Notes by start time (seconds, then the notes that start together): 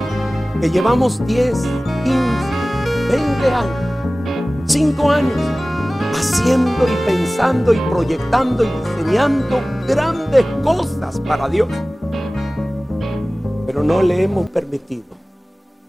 Already playing: C4 G#4 C5
0.09 G#1 D#3 G#3 C4 G4 C6
0.32 G#1
0.54 D#2 D#3 G#3 C4 G4
0.76 C4 D#4 G4 C5, muted picked electric bass stroke
0.87 C2 D#3 G#3 C4 G4
0.98 G#2
1.20 A#1 F3 A#3 C#4 G#4 A#4 C#5
1.52 C2 F3 A#3 C#4 A#4
1.64 C#4 F4 G#4 C#5
1.85 A#1 F3 A#3 C#4 D#4 F4 D#6
2.08 A#1 F4 F6
2.29 C#2 F3 A#3 C#4 G#4
2.42 G4 G6
2.51 F2 C#4 F4 G#4 C#5 G#6
2.62 F3 A#3 C#4 G4
2.73 C2
2.83 B1 A#4 A#6
2.94 A#1 F3 A#3 C#4 G#4
3.18 G4 G6
3.27 G#1 F3 A#3 C#4 G#4
3.38 C#4 F4 G#4 C#5 F6
3.60 A#1 F3 A#3 C#4 G#4 C#6
3.82 A#1
4.04 F2 F3 A#3 C#4 G#4
4.26 C#4 F4 G#4 C#5
4.36 F3 A#3 C#4 G#4
4.47 C#2
4.58 E2
4.69 D#2 D#3 A#3 C#4 G#4 A#4 C#5
5.01 F2 D#3 A#3 C#4 G#4
5.13 A#3 D#4 G#4 C#5
5.34 D#2 D#3 A#3 C#4 D#4 G#4
5.38 D#6
5.56 D#2 F4 F6
5.77 G2 D#3 A#3 C#4 G#4
5.90 G4 G6
6.00 G#2 A#3 D#4 G#4 C#5 G#6
6.11 D#3 A#3 C#4 G#4
6.22 G2
6.32 F#2 F4 F6
6.43 F2 F3 C4 D#4 F4 A4 C5
6.66 G4 G6
6.76 D#2 F3 C4 D#4 A4
6.87 C4 D#4 A4 C5 A6
7.08 F2 F3 C4 D#4 A4 A6
7.42 F3
7.52 A2 F3 C4 D#4 A4
7.64 F2
7.74 D#2 C4 D#4 A4 C5
7.86 F3 C4 D#4 A4
7.96 B1 A#2 A#5
8.08 C#3 C#6
8.18 A#1 C#3 G#3 C#4 G#4 A#4 C#5 C#6
8.41 D#3 D#6
8.51 A#1 G#3 C#4 F4
8.62 D#3 A#3 F4 G#4 C#5 D#6
8.73 G#3 C#4 A#4
8.83 G#1 F3 C#4 G#4 A#4 C#5 F6
9.05 G#1 G#3 C#4 A#4 G#6
9.38 A#1 F3 G#3 C#4 A#4 F6
9.49 C2 G3 A#3 F4 G#4 C#5 G6
9.61 G#3 C#4 A#4
9.71 B1
9.83 F3 F6
9.93 A#1 G#3 C#4 A#4
10.14 D#3 D#6
10.26 A#1 G#3 C#4 A#4
10.37 C#3 A#3 F4 G#4 C#5 C#6
10.47 G#3 C#4 C#5
10.59 G#1
10.80 F1 G#3 C#4 A#4
11.14 A#1 G#3 C#4 A#4
11.25 A#3 F4 G4 G#4 C#5 D#5
11.47 E2 C5 G#5
11.69 D#2 G#3 A#3 C#4 D#4 A#4 C#5
12.02 D#2 G#3 D#4 C#5
12.13 A#3 D#4 G#4 C#5
12.24 G#3 D#4 C#5
12.35 C#2 A#3 C#4 D#4 A#4
12.57 C#2 G#3 D#4 C#5
12.89 D#2 G#3 D#4 C5
13.01 A#1 A#3 D#4 G#4 C#5
13.11 G#3 D#4 G#4
13.23 A1
13.44 G#1 G#3 G4 C5
13.77 G#1 G#3 G4 C5
13.89 C4 D#4 G4 C5
13.99 G#3 G4 C5
14.10 G1
14.31 F1 G#3 G4 D#5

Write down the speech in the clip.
que llevamos 10, 15, 20 años, 5 años, haciendo y pensando y proyectando y diseñando grandes cosas para Dios. Pero no le hemos permitido